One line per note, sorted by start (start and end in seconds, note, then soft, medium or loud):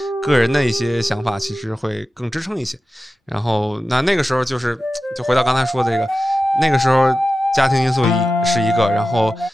0.00 1.57 G4 medium
4.80 4.99 D5 soft
5.02 5.17 C5 soft
5.21 5.37 D5 medium
5.36 5.50 F5 medium
5.48 5.63 G5 medium
5.61 5.75 F5 medium
5.76 5.90 G5 medium
5.90 6.06 F5 medium
6.08 8.03 G5 medium
8.03 9.49 F3 soft
8.09 9.33 F5 medium
9.39 9.49 F#5 medium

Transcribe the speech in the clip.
个人的一些想法，其实会更支撑一些。然后那那个时候就是就回到刚才说的这个，那个时候家庭因素一是一个，然后。